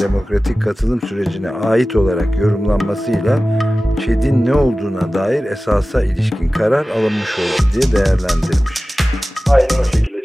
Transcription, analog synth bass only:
0.09 A1
0.32 A1
0.56 A2
0.79 E1
1.96 A1
2.20 A1
2.43 A2
2.67 E1
3.27 A2
3.84 A1
4.07 A1
4.31 A2
4.54 E1
5.71 A1
5.95 A1
6.18 A2
6.42 E1
7.59 A1
7.82 A1
8.06 A2
8.29 E1
9.46 A1
9.70 A1
9.93 A2

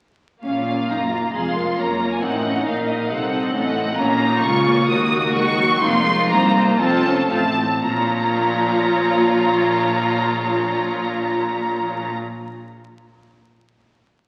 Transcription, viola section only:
0.43 A#3 C#4
0.67 C#4
0.90 D#4
1.12 F4
1.34 G#3 F4
1.79 A#3
2.22 C4 D#4
2.45 C#4
2.66 D#4
3.10 C4
3.52 C#4
3.75 C4
3.97 A#3 C#4
4.20 D#4
4.43 G#3 F4
4.65 A#3
4.88 A#3 F#4
5.10 F#4
5.32 G#3
5.57 F#3
5.81 A#3 D#4
6.05 G#3
6.30 A#3 D#4
6.79 C4 F4
7.05 C#4
7.30 C4 F4
7.84 F3 F4

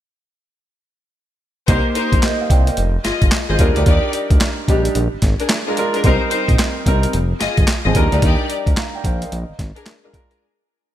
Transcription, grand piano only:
1.68 A#3 D#4 G4 C5
2.24 A#4 D#5
2.41 C5 F5
2.51 D5 G5
2.68 A#4 D#5
3.49 G#3 D#4 F4 C5
3.60 G3 D4 D#4 A#4
4.68 G3 D4 D#4 G4
5.67 G#3 D4 F4 A#4
5.77 G#3 D4 F4 A#4
6.05 G3 C4 D#4 A#4
6.87 G3 C4 D#4 A#4
7.86 F3 C4 D#4 G#4
7.95 G3 D4 D#4 A#4
8.78 F5 A#5
8.95 D5 G5
9.06 C5 F5
9.22 A#4 D#5
10.04 G#3 D4 F4 A#4
10.13 G#3 D4 F4 A#4

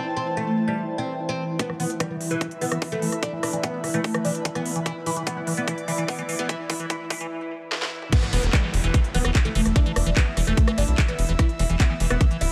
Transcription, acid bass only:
1.70 E3
1.80 E3
2.00 E3
2.10 E3
2.31 E3
2.41 E3
2.61 E3
2.72 E3
2.92 E3
3.02 E3
3.23 E3
3.33 E3
3.53 E3
3.63 E3
3.84 E3
3.94 E3
4.15 E3
4.25 E3
4.45 E3
4.55 E3
4.76 E3
4.86 E3
5.06 E3
5.17 E3
5.37 E3
5.47 E3
5.68 E3
5.88 E3
5.98 E3
6.19 E3
6.29 E3
6.49 E3
6.70 E3
6.80 E3
6.90 E3
7.10 E3
7.21 E3
8.23 E3
8.33 E3
8.53 E3
8.63 E3
8.84 E3
8.94 E3
9.14 E3
9.25 E3
9.45 E3
9.55 E3
9.76 E3
9.86 E3
10.06 E3
10.17 E3
10.37 E3
10.47 E3
10.68 E3
10.78 E3
10.98 E3
11.08 E3
11.29 E3
11.39 E3
11.59 E3
11.70 E3
11.90 E3
12.00 E3
12.21 E3
12.31 E3

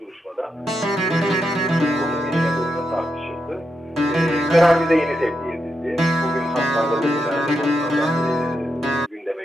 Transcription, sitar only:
0.67 A3
0.82 G3
0.97 F#3
1.10 E3
1.21 G3
1.28 F#3 G3
1.42 G3
1.55 F#3
1.69 E3
1.80 D3
2.32 E3
3.96 D3
4.14 E3
4.28 D3
4.50 E3
5.98 E3
6.56 C#3
7.02 D3
7.31 C#3
7.48 D3
7.56 C#3
7.63 D3
7.90 D3
8.09 E3
8.83 C#3

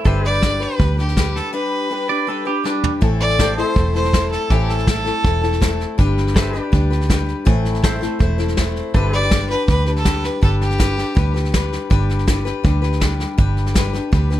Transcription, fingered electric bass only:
0.05 G1
0.80 D2
3.02 A1
3.76 E1
4.50 A1
5.24 E1
5.99 G1
6.73 D2
7.47 A1
8.20 E1
8.94 G1
9.68 D2
10.43 G1
11.17 D2
11.91 G1
12.65 D2
13.38 G1
14.13 D2

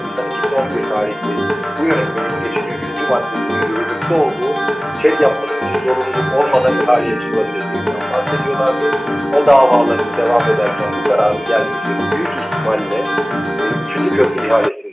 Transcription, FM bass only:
0.04 F1
0.70 D2
0.97 G1
1.37 G2
2.17 F1
2.82 D2
3.09 G1
3.49 G2
4.29 F1
4.95 D2
5.21 G1
5.61 G2
6.54 D2
6.68 G1
7.07 D2
7.33 G1
7.74 G2
8.53 F1
9.19 D2
9.46 G1
9.86 G2
10.66 F1
11.32 D2
11.58 G1
11.99 G2
12.79 F1
13.44 D2
13.71 G1
14.11 G2

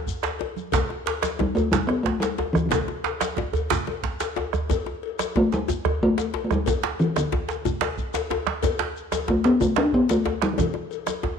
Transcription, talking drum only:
1.41 G3
1.55 A3
1.72 G3
1.87 B3
2.03 A3
2.20 G3
2.53 E3
2.66 D3 E3
5.37 A3
5.54 G3
6.03 A3
6.44 A3
6.53 G3
7.00 E3
7.18 D3
9.30 A3
9.45 B3
9.61 A3
9.78 D4
9.94 B3
10.11 A3
10.43 G3
10.53 G3
10.59 E3

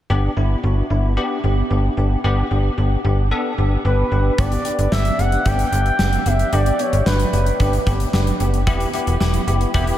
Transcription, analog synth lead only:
3.85 B4
4.39 D5
4.92 E5
5.19 F#5
5.46 G5
6.26 E5
6.53 D5
6.80 C#5
7.06 B4

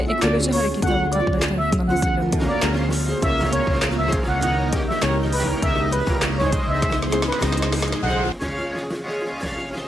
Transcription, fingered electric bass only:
Already playing: D2
0.22 D2
0.82 D2
1.27 D2
1.87 D2
2.62 D2
3.22 C#2
3.67 C#2
4.27 C#2
5.02 C#2
5.62 C#2
6.07 C#2
6.67 C#2
7.42 C#2
8.02 B1

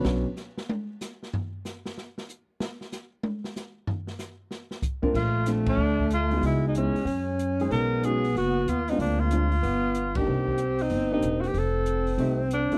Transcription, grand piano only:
Already playing: F#3 B3 C#4 D4 B4
5.02 A#3 C4 D4 F4 A#4
5.46 A3 C4 D4 F4
6.31 G#3 B3 D#4 F#4
6.75 G#3 B3 D#4 E4
7.60 G#3 C#4 D#4 G#4
8.04 G#3 C#4 D#4 F#4
8.89 G#3 C4 D4 F4
9.32 G#3 C4 D4 F4
10.17 A#3 D4 D#4 G4
11.11 A#3 D4 D#4 G4
12.19 A3 C4 D#4 G4
12.72 A3 C4 D4 F4

